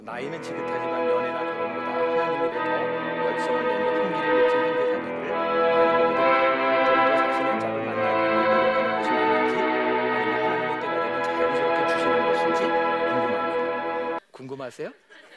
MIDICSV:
0, 0, Header, 1, 6, 480
1, 0, Start_track
1, 0, Key_signature, 4, "major"
1, 0, Tempo, 831025
1, 34, Time_signature, 6, 3, 24, 8
1, 992, Tempo, 793651
1, 2912, Tempo, 845070
1, 3872, Tempo, 906344
1, 4352, Tempo, 990099
1, 4832, Tempo, 1121495
1, 5312, Tempo, 1242236
1, 5792, Tempo, 1136364
1, 7204, End_track
2, 0, Start_track
2, 0, Title_t, "Violin section"
2, 0, Program_c, 0, 48
2, 280, Note_on_c, 0, 80, 61
2, 976, Note_off_c, 0, 80, 0
2, 1000, Note_on_c, 0, 80, 65
2, 1470, Note_off_c, 0, 80, 0
2, 1480, Note_on_c, 0, 81, 69
2, 1709, Note_off_c, 0, 81, 0
2, 1716, Note_on_c, 0, 81, 65
2, 2421, Note_off_c, 0, 81, 0
2, 2437, Note_on_c, 0, 81, 70
2, 2902, Note_off_c, 0, 81, 0
2, 3147, Note_on_c, 0, 80, 80
2, 3615, Note_off_c, 0, 80, 0
2, 3633, Note_on_c, 0, 79, 86
2, 3871, Note_off_c, 0, 79, 0
2, 3878, Note_on_c, 0, 79, 88
2, 4345, Note_off_c, 0, 79, 0
2, 4587, Note_on_c, 0, 78, 93
2, 5055, Note_off_c, 0, 78, 0
2, 5071, Note_on_c, 0, 78, 90
2, 5311, Note_off_c, 0, 78, 0
2, 5319, Note_on_c, 0, 78, 70
2, 5785, Note_off_c, 0, 78, 0
2, 5794, Note_on_c, 0, 80, 87
2, 7204, Note_off_c, 0, 80, 0
2, 7204, End_track
3, 0, Start_track
3, 0, Title_t, "Violin section"
3, 0, Program_c, 1, 48
3, 274, Note_on_c, 1, 71, 56
3, 973, Note_off_c, 1, 71, 0
3, 993, Note_on_c, 1, 71, 73
3, 1461, Note_off_c, 1, 71, 0
3, 1468, Note_on_c, 1, 71, 62
3, 1708, Note_off_c, 1, 71, 0
3, 1716, Note_on_c, 1, 71, 62
3, 2421, Note_off_c, 1, 71, 0
3, 2437, Note_on_c, 1, 71, 83
3, 2902, Note_off_c, 1, 71, 0
3, 3136, Note_on_c, 1, 71, 79
3, 3610, Note_off_c, 1, 71, 0
3, 3615, Note_on_c, 1, 72, 96
3, 3850, Note_off_c, 1, 72, 0
3, 3857, Note_on_c, 1, 72, 85
3, 4335, Note_off_c, 1, 72, 0
3, 4567, Note_on_c, 1, 72, 91
3, 5047, Note_off_c, 1, 72, 0
3, 5047, Note_on_c, 1, 69, 90
3, 5298, Note_off_c, 1, 69, 0
3, 5307, Note_on_c, 1, 69, 80
3, 5779, Note_off_c, 1, 69, 0
3, 5783, Note_on_c, 1, 71, 67
3, 7204, Note_off_c, 1, 71, 0
3, 7204, End_track
4, 0, Start_track
4, 0, Title_t, "Viola section"
4, 0, Program_c, 2, 48
4, 278, Note_on_c, 2, 64, 63
4, 971, Note_off_c, 2, 64, 0
4, 978, Note_on_c, 2, 64, 67
4, 1459, Note_off_c, 2, 64, 0
4, 1480, Note_on_c, 2, 63, 66
4, 1711, Note_off_c, 2, 63, 0
4, 1718, Note_on_c, 2, 63, 72
4, 2422, Note_off_c, 2, 63, 0
4, 2435, Note_on_c, 2, 63, 84
4, 2901, Note_off_c, 2, 63, 0
4, 3138, Note_on_c, 2, 64, 92
4, 3611, Note_off_c, 2, 64, 0
4, 3619, Note_on_c, 2, 64, 92
4, 3862, Note_off_c, 2, 64, 0
4, 3869, Note_on_c, 2, 64, 102
4, 4341, Note_off_c, 2, 64, 0
4, 4582, Note_on_c, 2, 64, 86
4, 5053, Note_off_c, 2, 64, 0
4, 5061, Note_on_c, 2, 63, 85
4, 5302, Note_off_c, 2, 63, 0
4, 5308, Note_on_c, 2, 63, 87
4, 5780, Note_off_c, 2, 63, 0
4, 5783, Note_on_c, 2, 64, 79
4, 7204, Note_off_c, 2, 64, 0
4, 7204, End_track
5, 0, Start_track
5, 0, Title_t, "Cello section"
5, 0, Program_c, 3, 48
5, 30, Note_on_c, 3, 40, 83
5, 672, Note_off_c, 3, 40, 0
5, 755, Note_on_c, 3, 40, 78
5, 1388, Note_off_c, 3, 40, 0
5, 1471, Note_on_c, 3, 40, 92
5, 2110, Note_off_c, 3, 40, 0
5, 2202, Note_on_c, 3, 40, 88
5, 2828, Note_off_c, 3, 40, 0
5, 2910, Note_on_c, 3, 40, 101
5, 3536, Note_off_c, 3, 40, 0
5, 3621, Note_on_c, 3, 48, 108
5, 4264, Note_off_c, 3, 48, 0
5, 4354, Note_on_c, 3, 45, 123
5, 4982, Note_off_c, 3, 45, 0
5, 5065, Note_on_c, 3, 47, 107
5, 5712, Note_off_c, 3, 47, 0
5, 5790, Note_on_c, 3, 40, 90
5, 7204, Note_off_c, 3, 40, 0
5, 7204, End_track
6, 0, Start_track
6, 0, Title_t, "Double bass section"
6, 0, Program_c, 4, 48
6, 35, Note_on_c, 4, 28, 91
6, 675, Note_off_c, 4, 28, 0
6, 757, Note_on_c, 4, 28, 73
6, 1389, Note_off_c, 4, 28, 0
6, 1480, Note_on_c, 4, 28, 93
6, 2115, Note_off_c, 4, 28, 0
6, 2202, Note_on_c, 4, 28, 92
6, 2828, Note_off_c, 4, 28, 0
6, 2918, Note_on_c, 4, 28, 114
6, 3540, Note_off_c, 4, 28, 0
6, 3630, Note_on_c, 4, 36, 102
6, 4269, Note_off_c, 4, 36, 0
6, 4355, Note_on_c, 4, 33, 120
6, 4982, Note_off_c, 4, 33, 0
6, 5064, Note_on_c, 4, 35, 95
6, 5711, Note_off_c, 4, 35, 0
6, 5791, Note_on_c, 4, 28, 89
6, 7204, Note_off_c, 4, 28, 0
6, 7204, End_track
0, 0, End_of_file